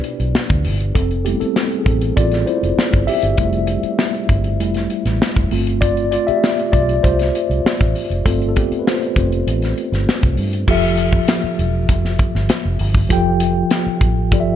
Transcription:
Already playing: B2 B3 D4 E4 G4 B4 D5
0.04 closed hi-hat
0.20 B1, closed hi-hat
0.35 snare
0.49 D2, kick, closed hi-hat
0.65 G1, open hi-hat
0.80 closed hi-hat
0.95 F1 C4 A4, kick, closed hi-hat
1.11 closed hi-hat
1.25 G3 A3 B3 E4 G4, closed hi-hat
1.40 C4 A4, muted fingered electric bass stroke, closed hi-hat
1.56 snare
1.72 closed hi-hat
1.79 G#4
1.86 A1 C4 A4, kick, closed hi-hat
2.01 closed hi-hat
2.17 A1 F4 D5, kick, closed hi-hat
2.32 snare, closed hi-hat
2.46 E4 C5, closed hi-hat
2.63 F1, closed hi-hat
2.77 muted fingered electric bass stroke, snare
2.93 G1, kick, closed hi-hat
3.07 G4 E5, open hi-hat
3.22 G1, closed hi-hat
3.38 F1 G3 A3 E4, kick, closed hi-hat
3.53 closed hi-hat
3.67 closed hi-hat
3.83 muted fingered electric bass stroke, closed hi-hat
3.99 snare
4.15 closed hi-hat
4.29 G1, kick, closed hi-hat
4.44 closed hi-hat
4.60 F1 G3 A3 E4, closed hi-hat
4.74 snare, closed hi-hat
4.90 closed hi-hat
5.05 A1, snare, closed hi-hat
5.22 snare
5.35 E1, kick, closed hi-hat
5.51 G1 A3 C4 F4, open hi-hat
5.67 closed hi-hat
5.81 F4 D5, kick, closed hi-hat
5.97 closed hi-hat
6.11 F4 D5, closed hi-hat
6.27 G4 E5, muted fingered electric bass stroke, closed hi-hat
6.44 snare
6.59 closed hi-hat
6.72 B1 F4 D5, kick, closed hi-hat
6.89 closed hi-hat
7.03 C2 F4 C5, kick, closed hi-hat
7.19 snare, closed hi-hat
7.35 closed hi-hat
7.50 C2, closed hi-hat
7.65 muted fingered electric bass stroke, snare
7.81 A1, kick, closed hi-hat
7.95 open hi-hat
8.10 F1, closed hi-hat
8.25 G1 A3 C4 F4 A4, kick, closed hi-hat
8.42 closed hi-hat
8.49 A4
8.56 B3 G4, kick, closed hi-hat
8.71 muted fingered electric bass stroke, closed hi-hat
8.79 B4
8.87 F4 C5, snare
9.03 closed hi-hat
9.16 F1 A3 C4 F4, kick, closed hi-hat
9.32 closed hi-hat
9.47 A1, closed hi-hat
9.62 snare, closed hi-hat
9.78 closed hi-hat
9.92 G1, snare, closed hi-hat
10.07 muted fingered electric bass stroke, snare
10.23 C2, kick, closed hi-hat
10.37 G2, open hi-hat
10.53 closed hi-hat
10.67 F1 F3 F4 G4 A4 E5, kick, crash
10.98 closed hi-hat
11.13 kick
11.28 snare, closed hi-hat
11.44 muted fingered electric bass stroke
11.59 E1, closed hi-hat
11.89 F1, kick, closed hi-hat
12.05 snare
12.19 kick, closed hi-hat
12.35 G1, snare
12.49 snare, closed hi-hat
12.65 F1
12.79 G1, open hi-hat
12.95 kick
13.09 F1 F3 F4 G4 A4 G5, kick, closed hi-hat
13.40 closed hi-hat
13.71 snare, closed hi-hat
13.86 muted fingered electric bass stroke
14.01 A1, kick, closed hi-hat
14.31 G1 F3 F4 G4 A4 D5, kick, closed hi-hat
14.40 E5

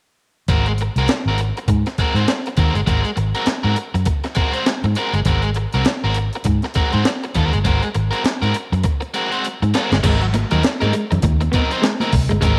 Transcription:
0.48 G#1 G#3 C4 F#4 A#4, kick, closed hi-hat
0.66 muted overdriven electric guitar stroke, closed hi-hat
0.78 muted overdriven electric guitar stroke, closed hi-hat
0.96 C2 G#3 C4 F#4 A#4, closed hi-hat
1.08 muted fingered electric bass stroke, muted overdriven electric guitar stroke, snare, closed hi-hat
1.26 G#1 C4 F#4 A#4
1.30 G#3
1.38 muted overdriven electric guitar stroke, closed hi-hat
1.57 muted overdriven electric guitar stroke, closed hi-hat
1.68 G#2, muted overdriven electric guitar stroke, kick, closed hi-hat
1.86 muted overdriven electric guitar stroke, snare, closed hi-hat
1.98 G#3 C4 F#4 A#4, muted fingered electric bass stroke, kick, closed hi-hat
2.15 G#2 G#3 C4 F#4 C5, closed hi-hat
2.28 snare, closed hi-hat
2.46 muted overdriven electric guitar stroke, closed hi-hat
2.57 D#2 G#3 C4 F#4 A#4, kick, closed hi-hat
2.74 G1, muted overdriven electric guitar stroke, closed hi-hat
2.87 G#1 G#3 C4 F#4 A#4, kick, closed hi-hat
3.04 muted overdriven electric guitar stroke, closed hi-hat
3.16 G#1, muted overdriven electric guitar stroke, closed hi-hat
3.35 G#3 C4 F#4 A#4, closed hi-hat
3.46 muted fingered electric bass stroke, muted overdriven electric guitar stroke, snare, closed hi-hat
3.63 G#2 G#3 C4 F#4 A#4
3.76 muted overdriven electric guitar stroke, closed hi-hat
3.94 F#2, muted overdriven electric guitar stroke, closed hi-hat
4.05 muted overdriven electric guitar stroke, kick, closed hi-hat
4.24 muted overdriven electric guitar stroke, snare, closed hi-hat
4.35 G#3 C4 F#4 A#4, kick, closed hi-hat
4.53 G#3 C4 F#4 C5, closed hi-hat
4.66 snare, closed hi-hat
4.84 G#2, muted overdriven electric guitar stroke, closed hi-hat
4.95 G#3 C4 F#4 A#4, closed hi-hat
5.13 G1, muted overdriven electric guitar stroke, closed hi-hat
5.25 G#1 G#3 C4 F#4 A#4, kick, closed hi-hat
5.42 muted overdriven electric guitar stroke, closed hi-hat
5.54 muted overdriven electric guitar stroke, closed hi-hat
5.73 C2 G#3 C4 F#4 A#4, closed hi-hat
5.85 muted fingered electric bass stroke, muted overdriven electric guitar stroke, snare, closed hi-hat
6.04 G#1 G#3 C4 F#4 A#4
6.14 muted overdriven electric guitar stroke, closed hi-hat
6.33 muted overdriven electric guitar stroke, closed hi-hat
6.44 G#2, muted overdriven electric guitar stroke, kick, closed hi-hat
6.62 muted overdriven electric guitar stroke, snare, closed hi-hat
6.74 G#3 C4 F#4 A#4, muted fingered electric bass stroke, kick, closed hi-hat
6.92 G#2 G#3 C4 F#4 C5, closed hi-hat
7.05 snare, closed hi-hat
7.23 muted overdriven electric guitar stroke, closed hi-hat
7.34 D#2 G#3 C4 F#4 A#4, kick, closed hi-hat
7.53 G1, muted overdriven electric guitar stroke, closed hi-hat
7.64 G#1 G#3 C4 F#4 A#4, kick, closed hi-hat
7.82 muted overdriven electric guitar stroke, closed hi-hat
7.94 G#1, muted overdriven electric guitar stroke, closed hi-hat
8.11 G#3 C4 F#4 A#4, closed hi-hat
8.23 muted overdriven electric guitar stroke, muted fingered electric bass stroke, snare, closed hi-hat
8.42 G#2 G#3 C4 F#4 A#4, closed hi-hat
8.54 muted overdriven electric guitar stroke, closed hi-hat
8.72 F#2, muted overdriven electric guitar stroke, closed hi-hat
8.83 muted overdriven electric guitar stroke, kick, closed hi-hat
9.01 muted overdriven electric guitar stroke, closed hi-hat
9.14 G#3 C4 F#4 A#4, closed hi-hat
9.32 G#3 C4 F#4 C5, closed hi-hat
9.45 closed hi-hat
9.62 G#2, muted overdriven electric guitar stroke, closed hi-hat
9.74 G#3 C4 F#4 A#4, snare, closed hi-hat
9.91 G1, muted overdriven electric guitar stroke, snare, closed hi-hat
10.03 G#1 F#3 G#3 C4 D#4 A#4, kick, closed hi-hat, crash, muted conga, low conga
10.21 muted overdriven electric guitar stroke, closed hi-hat
10.33 muted clean electric guitar stroke, muted overdriven electric guitar stroke, closed hi-hat, high conga
10.51 D#2 F#3 C4 D#4 A#4, closed hi-hat
10.63 muted overdriven electric guitar stroke, muted clean electric guitar stroke, muted fingered electric bass stroke, snare, closed hi-hat
10.81 G#2 F#3 G#3 C4 D#4 A#4, closed hi-hat, muted conga
10.93 G#3, muted overdriven electric guitar stroke, closed hi-hat
11.11 F#2, muted overdriven electric guitar stroke, closed hi-hat, low conga
11.22 D#2, muted overdriven electric guitar stroke, kick, closed hi-hat, muted conga, high conga
11.41 muted overdriven electric guitar stroke, closed hi-hat, muted conga
11.52 F#3 B3 C4 D#4 A#4, kick, closed hi-hat
11.71 F#3 C4 D#4 C5, closed hi-hat
11.82 G#3, muted overdriven electric guitar stroke, snare, closed hi-hat, muted conga
12.00 F#3 C4 D#4 A#4, closed hi-hat, high conga
12.11 C2, muted clean electric guitar stroke, muted overdriven electric guitar stroke, kick, open hi-hat
12.29 G1 G#3, muted overdriven electric guitar stroke, closed hi-hat
12.41 G#1 F#3 G#3 C4 D#4 A#4, kick, closed hi-hat, muted conga, low conga

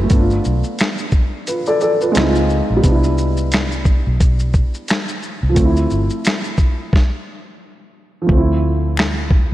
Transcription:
Already playing: F#3 B3 C4 E4 A4
0.03 A3
0.09 G1 B3, kick, closed hi-hat, shaker
0.14 D4
0.19 F4
0.30 shaker
0.44 B1, shaker
0.64 shaker
0.79 finger snap, snare, closed hi-hat, shaker
0.98 shaker
1.11 kick, shaker
1.47 F4 B4, closed hi-hat, shaker
1.66 A4 D5, shaker
1.80 A4 D5, shaker
2.01 F4 B4, shaker
2.12 G#3 C4, closed hi-hat, shaker
2.17 C#2 D#4 E4, finger snap, snare
2.26 F4
2.35 shaker
2.49 shaker
2.70 A#1
2.77 G3
2.82 C2 B3, kick, closed hi-hat, shaker
2.87 D4
2.92 E4
3.04 shaker
3.18 shaker
3.37 shaker
3.52 finger snap, snare, closed hi-hat, shaker
3.71 shaker
3.85 kick, shaker
4.07 B1
4.20 kick, closed hi-hat, shaker
4.39 shaker
4.54 kick, shaker
4.74 shaker
4.88 finger snap, snare, closed hi-hat, shaker
5.08 shaker
5.22 shaker
5.43 C2
5.49 F3
5.54 D2 A3, kick, closed hi-hat, shaker
5.60 C4
5.65 E4
5.76 shaker
5.90 G1, shaker
6.10 shaker
6.25 finger snap, snare, closed hi-hat, shaker
6.44 shaker
6.57 kick, shaker
6.93 kick, snare
8.22 F3
8.27 D2 A3, kick
8.32 C4
8.37 E4
8.97 finger snap
8.99 finger snap, snare
9.31 kick

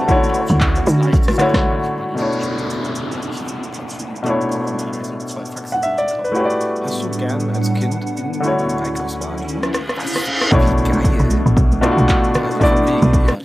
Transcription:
Already playing: A3 E4 F#4 G4 B4 D5 E5 F#5
0.00 A5
0.08 D3 A3 C#4 E4 F#4 C#5, kick, low conga, shaker
0.24 shaker
0.34 shaker
0.50 D2, high conga, shaker
0.61 kick, clap, shaker
0.75 shaker
0.86 D3, high conga, shaker
1.03 shaker
1.13 kick, low conga, shaker
1.28 cross-stick, high conga, shaker
1.38 D3 A3 E4 F#4 C#5, cross-stick, shaker
1.54 kick, cross-stick, snare, high conga, shaker
2.14 B2 A3 D4, downlifter, shaker
2.20 E4 C#5
2.32 shaker
2.43 shaker
2.58 shaker
2.70 shaker
2.84 shaker
2.95 shaker
3.12 shaker
3.22 shaker
3.37 shaker
3.48 shaker
3.63 shaker
3.74 shaker
3.89 shaker
3.99 shaker
4.16 shaker
4.23 B2 A3 D4, shaker
4.28 E4 C#5
4.41 shaker
4.52 shaker
4.67 shaker
4.79 shaker
4.93 shaker
5.04 shaker
5.20 shaker
5.31 shaker
5.45 shaker
5.57 shaker
5.72 F#5, shaker
5.83 E5, shaker
5.98 D5, shaker
6.08 shaker
6.24 B4, shaker
6.32 A2 G3 A3 B3 D4 E4 F#4 F#5, shaker
6.36 G4 B4 C#5
6.45 D5
6.50 shaker
6.61 shaker
6.76 shaker
6.87 shaker
7.02 shaker
7.13 shaker
7.29 shaker
7.40 shaker
7.54 shaker
7.66 shaker
7.81 shaker
7.91 shaker
8.07 shaker
8.17 shaker
8.33 shaker
8.40 D2 D3 A3 C#4 E4, shaker
8.46 F#4 C#5
8.59 shaker
8.69 shaker
8.85 shaker
8.96 shaker
9.10 shaker
9.21 shaker
9.37 shaker
9.48 reverse cymbal, shaker
9.63 cross-stick, shaker
9.74 cross-stick, shaker
9.89 cross-stick, shaker
10.00 shaker
10.15 cross-stick, shaker
10.26 shaker
10.42 cross-stick, shaker
10.51 B1 B2 A3 B3 D4 E4 C#5, kick, impact, low conga, shaker
10.67 shaker
10.78 shaker
10.93 high conga, shaker
11.05 kick, shaker
11.19 B1, shaker
11.30 high conga, shaker
11.46 A1, shaker
11.57 B1, kick, low conga, shaker
11.72 high conga, shaker
11.81 B2 A3 D4 E4 F4, cross-stick, shaker
11.91 F#4
11.97 B1, high conga, shaker
12.09 kick, clap, shaker
12.24 shaker
12.34 cross-stick, low conga, shaker
12.51 shaker
12.59 B2 A3 D4 E4 D5, kick, low conga, shaker
12.76 shaker
12.87 shaker
13.02 B1, high conga, shaker
13.13 kick, shaker
13.28 cross-stick, shaker

